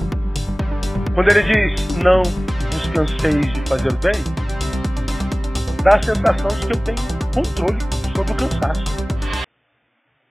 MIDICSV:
0, 0, Header, 1, 6, 480
1, 0, Start_track
1, 0, Tempo, 472441
1, 604, Time_signature, 4, 2, 24, 8
1, 9595, End_track
2, 0, Start_track
2, 0, Title_t, "Analog polysynth"
2, 0, Program_c, 0, 90
2, 0, Note_on_c, 0, 43, 75
2, 0, Note_on_c, 0, 50, 66
2, 0, Note_on_c, 0, 55, 82
2, 575, Note_off_c, 0, 43, 0
2, 575, Note_off_c, 0, 50, 0
2, 575, Note_off_c, 0, 55, 0
2, 602, Note_on_c, 0, 50, 91
2, 602, Note_on_c, 0, 55, 103
2, 603, Note_on_c, 0, 43, 92
2, 1295, Note_off_c, 0, 43, 0
2, 1295, Note_off_c, 0, 50, 0
2, 1295, Note_off_c, 0, 55, 0
2, 1321, Note_on_c, 0, 50, 69
2, 1322, Note_on_c, 0, 43, 75
2, 1322, Note_on_c, 0, 55, 85
2, 2494, Note_off_c, 0, 50, 0
2, 2495, Note_off_c, 0, 43, 0
2, 2495, Note_off_c, 0, 55, 0
2, 2521, Note_on_c, 0, 60, 103
2, 2522, Note_on_c, 0, 48, 97
2, 2522, Note_on_c, 0, 55, 88
2, 3215, Note_off_c, 0, 48, 0
2, 3215, Note_off_c, 0, 55, 0
2, 3215, Note_off_c, 0, 60, 0
2, 3242, Note_on_c, 0, 60, 83
2, 3243, Note_on_c, 0, 48, 76
2, 3243, Note_on_c, 0, 55, 68
2, 4415, Note_off_c, 0, 48, 0
2, 4415, Note_off_c, 0, 55, 0
2, 4415, Note_off_c, 0, 60, 0
2, 4441, Note_on_c, 0, 48, 96
2, 4441, Note_on_c, 0, 55, 90
2, 4441, Note_on_c, 0, 60, 104
2, 5134, Note_off_c, 0, 48, 0
2, 5134, Note_off_c, 0, 55, 0
2, 5134, Note_off_c, 0, 60, 0
2, 5162, Note_on_c, 0, 48, 76
2, 5162, Note_on_c, 0, 55, 66
2, 5162, Note_on_c, 0, 60, 84
2, 6335, Note_off_c, 0, 48, 0
2, 6335, Note_off_c, 0, 55, 0
2, 6335, Note_off_c, 0, 60, 0
2, 6361, Note_on_c, 0, 48, 96
2, 6361, Note_on_c, 0, 60, 105
2, 6362, Note_on_c, 0, 55, 87
2, 7054, Note_off_c, 0, 60, 0
2, 7055, Note_off_c, 0, 48, 0
2, 7055, Note_off_c, 0, 55, 0
2, 7082, Note_on_c, 0, 48, 76
2, 7082, Note_on_c, 0, 55, 71
2, 7082, Note_on_c, 0, 60, 86
2, 8255, Note_off_c, 0, 48, 0
2, 8255, Note_off_c, 0, 55, 0
2, 8255, Note_off_c, 0, 60, 0
2, 8282, Note_on_c, 0, 48, 96
2, 8282, Note_on_c, 0, 55, 86
2, 8282, Note_on_c, 0, 60, 106
2, 8975, Note_off_c, 0, 48, 0
2, 8975, Note_off_c, 0, 55, 0
2, 8975, Note_off_c, 0, 60, 0
2, 9003, Note_on_c, 0, 48, 75
2, 9003, Note_on_c, 0, 55, 72
2, 9003, Note_on_c, 0, 60, 81
2, 9595, Note_off_c, 0, 48, 0
2, 9595, Note_off_c, 0, 55, 0
2, 9595, Note_off_c, 0, 60, 0
2, 9595, End_track
3, 0, Start_track
3, 0, Title_t, "Synth arpeggio sound"
3, 0, Program_c, 1, 84
3, 7, Note_on_c, 1, 53, 78
3, 79, Note_off_c, 1, 53, 0
3, 122, Note_on_c, 1, 62, 97
3, 238, Note_off_c, 1, 62, 0
3, 247, Note_on_c, 1, 55, 74
3, 290, Note_off_c, 1, 55, 0
3, 362, Note_on_c, 1, 50, 76
3, 440, Note_off_c, 1, 50, 0
3, 486, Note_on_c, 1, 55, 75
3, 558, Note_off_c, 1, 55, 0
3, 601, Note_on_c, 1, 55, 96
3, 679, Note_off_c, 1, 55, 0
3, 725, Note_on_c, 1, 62, 98
3, 828, Note_off_c, 1, 62, 0
3, 840, Note_on_c, 1, 62, 74
3, 919, Note_off_c, 1, 62, 0
3, 965, Note_on_c, 1, 55, 99
3, 1038, Note_off_c, 1, 55, 0
3, 1081, Note_on_c, 1, 55, 85
3, 1128, Note_off_c, 1, 55, 0
3, 1205, Note_on_c, 1, 70, 75
3, 1250, Note_off_c, 1, 70, 0
3, 1320, Note_on_c, 1, 67, 77
3, 1438, Note_off_c, 1, 67, 0
3, 1445, Note_on_c, 1, 53, 73
3, 1518, Note_off_c, 1, 53, 0
3, 1560, Note_on_c, 1, 62, 107
3, 1677, Note_off_c, 1, 62, 0
3, 1685, Note_on_c, 1, 55, 75
3, 1729, Note_off_c, 1, 55, 0
3, 1800, Note_on_c, 1, 55, 75
3, 1879, Note_off_c, 1, 55, 0
3, 1925, Note_on_c, 1, 62, 101
3, 2034, Note_off_c, 1, 62, 0
3, 2041, Note_on_c, 1, 67, 83
3, 2119, Note_off_c, 1, 67, 0
3, 2166, Note_on_c, 1, 58, 74
3, 2274, Note_off_c, 1, 58, 0
3, 2280, Note_on_c, 1, 55, 74
3, 2393, Note_off_c, 1, 55, 0
3, 2405, Note_on_c, 1, 55, 76
3, 2449, Note_off_c, 1, 55, 0
3, 2520, Note_on_c, 1, 55, 75
3, 2568, Note_off_c, 1, 55, 0
3, 2645, Note_on_c, 1, 62, 74
3, 2718, Note_off_c, 1, 62, 0
3, 2761, Note_on_c, 1, 67, 77
3, 2878, Note_off_c, 1, 67, 0
3, 2886, Note_on_c, 1, 52, 71
3, 2958, Note_off_c, 1, 52, 0
3, 3000, Note_on_c, 1, 62, 98
3, 3118, Note_off_c, 1, 62, 0
3, 3126, Note_on_c, 1, 55, 74
3, 3170, Note_off_c, 1, 55, 0
3, 3241, Note_on_c, 1, 50, 73
3, 3319, Note_off_c, 1, 50, 0
3, 3365, Note_on_c, 1, 55, 76
3, 3438, Note_off_c, 1, 55, 0
3, 3481, Note_on_c, 1, 55, 108
3, 3559, Note_off_c, 1, 55, 0
3, 3605, Note_on_c, 1, 62, 103
3, 3709, Note_off_c, 1, 62, 0
3, 3721, Note_on_c, 1, 62, 77
3, 3799, Note_off_c, 1, 62, 0
3, 3846, Note_on_c, 1, 55, 98
3, 3918, Note_off_c, 1, 55, 0
3, 3961, Note_on_c, 1, 55, 84
3, 4008, Note_off_c, 1, 55, 0
3, 4085, Note_on_c, 1, 62, 73
3, 4158, Note_off_c, 1, 62, 0
3, 4201, Note_on_c, 1, 67, 75
3, 4318, Note_off_c, 1, 67, 0
3, 4325, Note_on_c, 1, 52, 76
3, 4398, Note_off_c, 1, 52, 0
3, 4441, Note_on_c, 1, 62, 98
3, 4558, Note_off_c, 1, 62, 0
3, 4566, Note_on_c, 1, 55, 75
3, 4610, Note_off_c, 1, 55, 0
3, 4681, Note_on_c, 1, 50, 75
3, 4759, Note_off_c, 1, 50, 0
3, 4805, Note_on_c, 1, 55, 75
3, 4878, Note_off_c, 1, 55, 0
3, 4920, Note_on_c, 1, 55, 103
3, 4999, Note_off_c, 1, 55, 0
3, 5045, Note_on_c, 1, 62, 96
3, 5149, Note_off_c, 1, 62, 0
3, 5161, Note_on_c, 1, 62, 76
3, 5239, Note_off_c, 1, 62, 0
3, 5286, Note_on_c, 1, 55, 97
3, 5358, Note_off_c, 1, 55, 0
3, 5401, Note_on_c, 1, 55, 89
3, 5448, Note_off_c, 1, 55, 0
3, 5525, Note_on_c, 1, 62, 75
3, 5598, Note_off_c, 1, 62, 0
3, 5641, Note_on_c, 1, 67, 75
3, 5758, Note_off_c, 1, 67, 0
3, 5766, Note_on_c, 1, 52, 73
3, 5839, Note_off_c, 1, 52, 0
3, 5881, Note_on_c, 1, 62, 100
3, 5998, Note_off_c, 1, 62, 0
3, 6007, Note_on_c, 1, 55, 74
3, 6050, Note_off_c, 1, 55, 0
3, 6122, Note_on_c, 1, 50, 73
3, 6200, Note_off_c, 1, 50, 0
3, 6247, Note_on_c, 1, 55, 79
3, 6319, Note_off_c, 1, 55, 0
3, 6362, Note_on_c, 1, 55, 98
3, 6440, Note_off_c, 1, 55, 0
3, 6486, Note_on_c, 1, 62, 97
3, 6590, Note_off_c, 1, 62, 0
3, 6602, Note_on_c, 1, 62, 75
3, 6680, Note_off_c, 1, 62, 0
3, 6727, Note_on_c, 1, 55, 99
3, 6799, Note_off_c, 1, 55, 0
3, 6843, Note_on_c, 1, 55, 84
3, 6889, Note_off_c, 1, 55, 0
3, 6967, Note_on_c, 1, 62, 76
3, 7039, Note_off_c, 1, 62, 0
3, 7084, Note_on_c, 1, 67, 77
3, 7199, Note_off_c, 1, 67, 0
3, 7208, Note_on_c, 1, 52, 73
3, 7279, Note_off_c, 1, 52, 0
3, 7322, Note_on_c, 1, 62, 105
3, 7438, Note_off_c, 1, 62, 0
3, 7446, Note_on_c, 1, 55, 73
3, 7490, Note_off_c, 1, 55, 0
3, 7561, Note_on_c, 1, 50, 74
3, 7639, Note_off_c, 1, 50, 0
3, 7687, Note_on_c, 1, 55, 72
3, 7759, Note_off_c, 1, 55, 0
3, 7802, Note_on_c, 1, 55, 103
3, 7880, Note_off_c, 1, 55, 0
3, 7926, Note_on_c, 1, 62, 97
3, 8030, Note_off_c, 1, 62, 0
3, 8042, Note_on_c, 1, 62, 75
3, 8120, Note_off_c, 1, 62, 0
3, 8167, Note_on_c, 1, 55, 97
3, 8239, Note_off_c, 1, 55, 0
3, 8283, Note_on_c, 1, 55, 78
3, 8329, Note_off_c, 1, 55, 0
3, 8407, Note_on_c, 1, 62, 74
3, 8479, Note_off_c, 1, 62, 0
3, 8522, Note_on_c, 1, 67, 77
3, 8638, Note_off_c, 1, 67, 0
3, 8647, Note_on_c, 1, 52, 76
3, 8719, Note_off_c, 1, 52, 0
3, 8761, Note_on_c, 1, 62, 100
3, 8878, Note_off_c, 1, 62, 0
3, 8886, Note_on_c, 1, 55, 77
3, 8930, Note_off_c, 1, 55, 0
3, 9003, Note_on_c, 1, 50, 75
3, 9080, Note_off_c, 1, 50, 0
3, 9129, Note_on_c, 1, 55, 77
3, 9200, Note_off_c, 1, 55, 0
3, 9244, Note_on_c, 1, 55, 104
3, 9321, Note_off_c, 1, 55, 0
3, 9368, Note_on_c, 1, 62, 98
3, 9471, Note_off_c, 1, 62, 0
3, 9483, Note_on_c, 1, 62, 99
3, 9529, Note_off_c, 1, 62, 0
3, 9595, End_track
4, 0, Start_track
4, 0, Title_t, "Analog synth bass"
4, 0, Program_c, 2, 38
4, 6, Note_on_c, 2, 31, 77
4, 93, Note_off_c, 2, 31, 0
4, 361, Note_on_c, 2, 31, 90
4, 455, Note_off_c, 2, 31, 0
4, 484, Note_on_c, 2, 31, 80
4, 572, Note_off_c, 2, 31, 0
4, 841, Note_on_c, 2, 31, 92
4, 935, Note_off_c, 2, 31, 0
4, 965, Note_on_c, 2, 31, 79
4, 1052, Note_off_c, 2, 31, 0
4, 1321, Note_on_c, 2, 43, 92
4, 1415, Note_off_c, 2, 43, 0
4, 1445, Note_on_c, 2, 31, 80
4, 1532, Note_off_c, 2, 31, 0
4, 1801, Note_on_c, 2, 31, 88
4, 1895, Note_off_c, 2, 31, 0
4, 1926, Note_on_c, 2, 31, 80
4, 2013, Note_off_c, 2, 31, 0
4, 2282, Note_on_c, 2, 31, 85
4, 2375, Note_off_c, 2, 31, 0
4, 2406, Note_on_c, 2, 31, 78
4, 2493, Note_off_c, 2, 31, 0
4, 2761, Note_on_c, 2, 36, 91
4, 2855, Note_off_c, 2, 36, 0
4, 2884, Note_on_c, 2, 36, 79
4, 2972, Note_off_c, 2, 36, 0
4, 3240, Note_on_c, 2, 31, 94
4, 3334, Note_off_c, 2, 31, 0
4, 3365, Note_on_c, 2, 36, 81
4, 3452, Note_off_c, 2, 36, 0
4, 3720, Note_on_c, 2, 36, 92
4, 3814, Note_off_c, 2, 36, 0
4, 3845, Note_on_c, 2, 36, 78
4, 3932, Note_off_c, 2, 36, 0
4, 4201, Note_on_c, 2, 36, 86
4, 4295, Note_off_c, 2, 36, 0
4, 4325, Note_on_c, 2, 36, 84
4, 4412, Note_off_c, 2, 36, 0
4, 4681, Note_on_c, 2, 36, 92
4, 4775, Note_off_c, 2, 36, 0
4, 4806, Note_on_c, 2, 36, 83
4, 4893, Note_off_c, 2, 36, 0
4, 5162, Note_on_c, 2, 31, 90
4, 5255, Note_off_c, 2, 31, 0
4, 5287, Note_on_c, 2, 36, 81
4, 5373, Note_off_c, 2, 36, 0
4, 5641, Note_on_c, 2, 36, 93
4, 5735, Note_off_c, 2, 36, 0
4, 5767, Note_on_c, 2, 36, 77
4, 5853, Note_off_c, 2, 36, 0
4, 6122, Note_on_c, 2, 36, 91
4, 6215, Note_off_c, 2, 36, 0
4, 6247, Note_on_c, 2, 36, 80
4, 6333, Note_off_c, 2, 36, 0
4, 6600, Note_on_c, 2, 36, 91
4, 6694, Note_off_c, 2, 36, 0
4, 6725, Note_on_c, 2, 36, 83
4, 6812, Note_off_c, 2, 36, 0
4, 7081, Note_on_c, 2, 31, 95
4, 7175, Note_off_c, 2, 31, 0
4, 7206, Note_on_c, 2, 36, 82
4, 7293, Note_off_c, 2, 36, 0
4, 7562, Note_on_c, 2, 36, 89
4, 7655, Note_off_c, 2, 36, 0
4, 7686, Note_on_c, 2, 36, 80
4, 7773, Note_off_c, 2, 36, 0
4, 8041, Note_on_c, 2, 36, 92
4, 8135, Note_off_c, 2, 36, 0
4, 8166, Note_on_c, 2, 36, 80
4, 8253, Note_off_c, 2, 36, 0
4, 8521, Note_on_c, 2, 36, 95
4, 8615, Note_off_c, 2, 36, 0
4, 8646, Note_on_c, 2, 36, 81
4, 8733, Note_off_c, 2, 36, 0
4, 9002, Note_on_c, 2, 31, 91
4, 9095, Note_off_c, 2, 31, 0
4, 9127, Note_on_c, 2, 36, 81
4, 9213, Note_off_c, 2, 36, 0
4, 9483, Note_on_c, 2, 36, 91
4, 9576, Note_off_c, 2, 36, 0
4, 9595, End_track
5, 0, Start_track
5, 0, Title_t, "Reverse cymbal"
5, 0, Program_c, 3, 119
5, 9243, Note_on_c, 3, 60, 60
5, 9595, Note_off_c, 3, 60, 0
5, 9595, End_track
6, 0, Start_track
6, 0, Title_t, "Drums"
6, 122, Note_on_c, 9, 36, 116
6, 224, Note_off_c, 9, 36, 0
6, 362, Note_on_c, 9, 45, 85
6, 362, Note_on_c, 9, 46, 103
6, 464, Note_off_c, 9, 45, 0
6, 464, Note_off_c, 9, 46, 0
6, 602, Note_on_c, 9, 36, 116
6, 704, Note_off_c, 9, 36, 0
6, 842, Note_on_c, 9, 46, 102
6, 944, Note_off_c, 9, 46, 0
6, 966, Note_on_c, 9, 45, 91
6, 1068, Note_off_c, 9, 45, 0
6, 1082, Note_on_c, 9, 36, 117
6, 1184, Note_off_c, 9, 36, 0
6, 1322, Note_on_c, 9, 46, 104
6, 1424, Note_off_c, 9, 46, 0
6, 1562, Note_on_c, 9, 36, 119
6, 1562, Note_on_c, 9, 45, 90
6, 1664, Note_off_c, 9, 36, 0
6, 1664, Note_off_c, 9, 45, 0
6, 1801, Note_on_c, 9, 46, 106
6, 1903, Note_off_c, 9, 46, 0
6, 1926, Note_on_c, 9, 46, 59
6, 2028, Note_off_c, 9, 46, 0
6, 2042, Note_on_c, 9, 36, 115
6, 2144, Note_off_c, 9, 36, 0
6, 2166, Note_on_c, 9, 45, 86
6, 2267, Note_off_c, 9, 45, 0
6, 2282, Note_on_c, 9, 46, 104
6, 2383, Note_off_c, 9, 46, 0
6, 2522, Note_on_c, 9, 36, 114
6, 2523, Note_on_c, 9, 42, 50
6, 2623, Note_off_c, 9, 36, 0
6, 2624, Note_off_c, 9, 42, 0
6, 2647, Note_on_c, 9, 42, 52
6, 2647, Note_on_c, 9, 45, 91
6, 2748, Note_off_c, 9, 42, 0
6, 2748, Note_off_c, 9, 45, 0
6, 2761, Note_on_c, 9, 46, 97
6, 2863, Note_off_c, 9, 46, 0
6, 2887, Note_on_c, 9, 42, 52
6, 2988, Note_off_c, 9, 42, 0
6, 3002, Note_on_c, 9, 36, 116
6, 3002, Note_on_c, 9, 42, 54
6, 3104, Note_off_c, 9, 36, 0
6, 3104, Note_off_c, 9, 42, 0
6, 3127, Note_on_c, 9, 42, 51
6, 3229, Note_off_c, 9, 42, 0
6, 3242, Note_on_c, 9, 45, 94
6, 3242, Note_on_c, 9, 46, 100
6, 3343, Note_off_c, 9, 45, 0
6, 3343, Note_off_c, 9, 46, 0
6, 3368, Note_on_c, 9, 42, 51
6, 3469, Note_off_c, 9, 42, 0
6, 3482, Note_on_c, 9, 36, 120
6, 3482, Note_on_c, 9, 42, 53
6, 3583, Note_off_c, 9, 36, 0
6, 3583, Note_off_c, 9, 42, 0
6, 3606, Note_on_c, 9, 42, 48
6, 3708, Note_off_c, 9, 42, 0
6, 3722, Note_on_c, 9, 46, 94
6, 3824, Note_off_c, 9, 46, 0
6, 3847, Note_on_c, 9, 42, 50
6, 3847, Note_on_c, 9, 45, 95
6, 3948, Note_off_c, 9, 42, 0
6, 3948, Note_off_c, 9, 45, 0
6, 3962, Note_on_c, 9, 36, 111
6, 3963, Note_on_c, 9, 42, 50
6, 4064, Note_off_c, 9, 36, 0
6, 4065, Note_off_c, 9, 42, 0
6, 4087, Note_on_c, 9, 42, 52
6, 4188, Note_off_c, 9, 42, 0
6, 4203, Note_on_c, 9, 46, 98
6, 4305, Note_off_c, 9, 46, 0
6, 4327, Note_on_c, 9, 42, 50
6, 4429, Note_off_c, 9, 42, 0
6, 4442, Note_on_c, 9, 36, 109
6, 4442, Note_on_c, 9, 42, 53
6, 4442, Note_on_c, 9, 45, 93
6, 4543, Note_off_c, 9, 42, 0
6, 4543, Note_off_c, 9, 45, 0
6, 4544, Note_off_c, 9, 36, 0
6, 4567, Note_on_c, 9, 42, 54
6, 4668, Note_off_c, 9, 42, 0
6, 4682, Note_on_c, 9, 46, 97
6, 4783, Note_off_c, 9, 46, 0
6, 4807, Note_on_c, 9, 42, 55
6, 4908, Note_off_c, 9, 42, 0
6, 4922, Note_on_c, 9, 36, 113
6, 4922, Note_on_c, 9, 42, 55
6, 5024, Note_off_c, 9, 36, 0
6, 5024, Note_off_c, 9, 42, 0
6, 5046, Note_on_c, 9, 42, 49
6, 5046, Note_on_c, 9, 45, 91
6, 5148, Note_off_c, 9, 42, 0
6, 5148, Note_off_c, 9, 45, 0
6, 5161, Note_on_c, 9, 46, 101
6, 5263, Note_off_c, 9, 46, 0
6, 5286, Note_on_c, 9, 42, 52
6, 5388, Note_off_c, 9, 42, 0
6, 5402, Note_on_c, 9, 36, 114
6, 5402, Note_on_c, 9, 42, 55
6, 5503, Note_off_c, 9, 42, 0
6, 5504, Note_off_c, 9, 36, 0
6, 5527, Note_on_c, 9, 42, 54
6, 5629, Note_off_c, 9, 42, 0
6, 5642, Note_on_c, 9, 45, 93
6, 5642, Note_on_c, 9, 46, 98
6, 5744, Note_off_c, 9, 45, 0
6, 5744, Note_off_c, 9, 46, 0
6, 5767, Note_on_c, 9, 46, 56
6, 5868, Note_off_c, 9, 46, 0
6, 5882, Note_on_c, 9, 36, 112
6, 5883, Note_on_c, 9, 42, 52
6, 5984, Note_off_c, 9, 36, 0
6, 5984, Note_off_c, 9, 42, 0
6, 6007, Note_on_c, 9, 42, 53
6, 6109, Note_off_c, 9, 42, 0
6, 6122, Note_on_c, 9, 46, 94
6, 6224, Note_off_c, 9, 46, 0
6, 6247, Note_on_c, 9, 42, 52
6, 6247, Note_on_c, 9, 45, 89
6, 6349, Note_off_c, 9, 42, 0
6, 6349, Note_off_c, 9, 45, 0
6, 6362, Note_on_c, 9, 36, 108
6, 6362, Note_on_c, 9, 42, 55
6, 6464, Note_off_c, 9, 36, 0
6, 6464, Note_off_c, 9, 42, 0
6, 6487, Note_on_c, 9, 42, 56
6, 6588, Note_off_c, 9, 42, 0
6, 6602, Note_on_c, 9, 46, 93
6, 6704, Note_off_c, 9, 46, 0
6, 6726, Note_on_c, 9, 42, 54
6, 6827, Note_off_c, 9, 42, 0
6, 6842, Note_on_c, 9, 36, 104
6, 6842, Note_on_c, 9, 42, 55
6, 6842, Note_on_c, 9, 45, 94
6, 6944, Note_off_c, 9, 36, 0
6, 6944, Note_off_c, 9, 42, 0
6, 6944, Note_off_c, 9, 45, 0
6, 6967, Note_on_c, 9, 42, 54
6, 7069, Note_off_c, 9, 42, 0
6, 7083, Note_on_c, 9, 46, 94
6, 7185, Note_off_c, 9, 46, 0
6, 7208, Note_on_c, 9, 42, 56
6, 7310, Note_off_c, 9, 42, 0
6, 7322, Note_on_c, 9, 36, 112
6, 7324, Note_on_c, 9, 42, 58
6, 7424, Note_off_c, 9, 36, 0
6, 7425, Note_off_c, 9, 42, 0
6, 7448, Note_on_c, 9, 42, 56
6, 7448, Note_on_c, 9, 45, 91
6, 7550, Note_off_c, 9, 42, 0
6, 7550, Note_off_c, 9, 45, 0
6, 7563, Note_on_c, 9, 46, 95
6, 7665, Note_off_c, 9, 46, 0
6, 7688, Note_on_c, 9, 42, 55
6, 7789, Note_off_c, 9, 42, 0
6, 7803, Note_on_c, 9, 36, 107
6, 7803, Note_on_c, 9, 42, 53
6, 7904, Note_off_c, 9, 36, 0
6, 7905, Note_off_c, 9, 42, 0
6, 7928, Note_on_c, 9, 42, 55
6, 8029, Note_off_c, 9, 42, 0
6, 8044, Note_on_c, 9, 45, 90
6, 8044, Note_on_c, 9, 46, 97
6, 8145, Note_off_c, 9, 45, 0
6, 8145, Note_off_c, 9, 46, 0
6, 8169, Note_on_c, 9, 42, 54
6, 8270, Note_off_c, 9, 42, 0
6, 8283, Note_on_c, 9, 36, 111
6, 8283, Note_on_c, 9, 42, 58
6, 8385, Note_off_c, 9, 36, 0
6, 8385, Note_off_c, 9, 42, 0
6, 8408, Note_on_c, 9, 42, 57
6, 8509, Note_off_c, 9, 42, 0
6, 8523, Note_on_c, 9, 46, 96
6, 8624, Note_off_c, 9, 46, 0
6, 8648, Note_on_c, 9, 42, 58
6, 8648, Note_on_c, 9, 45, 87
6, 8749, Note_off_c, 9, 42, 0
6, 8749, Note_off_c, 9, 45, 0
6, 8763, Note_on_c, 9, 36, 116
6, 8763, Note_on_c, 9, 42, 59
6, 8865, Note_off_c, 9, 36, 0
6, 8865, Note_off_c, 9, 42, 0
6, 8887, Note_on_c, 9, 42, 54
6, 8989, Note_off_c, 9, 42, 0
6, 9004, Note_on_c, 9, 46, 97
6, 9105, Note_off_c, 9, 46, 0
6, 9128, Note_on_c, 9, 42, 54
6, 9230, Note_off_c, 9, 42, 0
6, 9243, Note_on_c, 9, 36, 115
6, 9244, Note_on_c, 9, 42, 58
6, 9244, Note_on_c, 9, 45, 89
6, 9345, Note_off_c, 9, 36, 0
6, 9345, Note_off_c, 9, 42, 0
6, 9345, Note_off_c, 9, 45, 0
6, 9368, Note_on_c, 9, 42, 56
6, 9469, Note_off_c, 9, 42, 0
6, 9484, Note_on_c, 9, 46, 97
6, 9585, Note_off_c, 9, 46, 0
6, 9595, End_track
0, 0, End_of_file